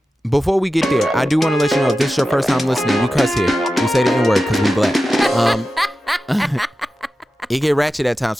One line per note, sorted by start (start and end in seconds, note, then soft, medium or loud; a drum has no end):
0.83 1.28 A#1 loud
0.83 0.95 C#5 medium
0.83 kick medium
0.83 snare soft
0.83 closed hi-hat medium
1.01 1.09 C#5 medium
1.01 closed hi-hat medium
1.31 closed hi-hat soft
1.42 1.89 G#4 medium
1.42 kick loud
1.42 closed hi-hat medium
1.60 closed hi-hat medium
1.71 1.88 C#4 medium
1.71 1.88 F4 medium
1.71 1.88 G#4 medium
1.71 1.88 C5 medium
1.71 cross-stick soft
1.71 snare medium
1.90 closed hi-hat soft
2.01 kick medium
2.01 snare medium
2.01 closed hi-hat medium
2.19 2.45 A#1 medium
2.19 closed hi-hat medium
2.30 cross-stick soft
2.48 3.04 F2 loud
2.48 snare medium
2.48 closed hi-hat soft
2.60 kick medium
2.60 closed hi-hat medium
2.78 2.85 G#4 medium
2.78 closed hi-hat medium
2.89 3.01 G#4 medium
2.89 snare medium
3.07 3.17 C#2 loud
3.18 3.66 F4 medium
3.18 kick loud
3.18 snare medium
3.18 closed hi-hat medium
3.37 closed hi-hat medium
3.48 3.92 F2 medium
3.48 snare medium
3.66 closed hi-hat soft
3.77 4.61 A#4 loud
3.77 kick loud
3.77 snare medium
3.77 closed hi-hat medium
3.95 4.05 F1 loud
3.95 closed hi-hat medium
4.07 4.23 D#4 medium
4.07 4.23 F4 medium
4.07 4.23 G#4 medium
4.07 4.23 C5 medium
4.07 snare medium
4.25 closed hi-hat soft
4.36 4.64 D#1 loud
4.36 kick loud
4.36 snare medium
4.36 closed hi-hat medium
4.54 snare medium
4.54 closed hi-hat medium
4.66 5.23 D#1 loud
4.66 snare medium
4.84 snare medium
4.84 closed hi-hat soft
4.95 kick loud
4.95 snare loud
4.95 closed hi-hat medium
5.04 snare soft
5.10 snare medium
5.13 snare medium
5.13 closed hi-hat medium
5.15 snare medium
5.19 snare medium
5.23 5.52 A#1 loud
5.23 5.48 C#4 medium
5.23 5.48 F4 medium
5.23 5.48 G#4 medium
5.23 5.48 C5 medium
5.23 kick loud
5.23 snare medium
5.23 crash medium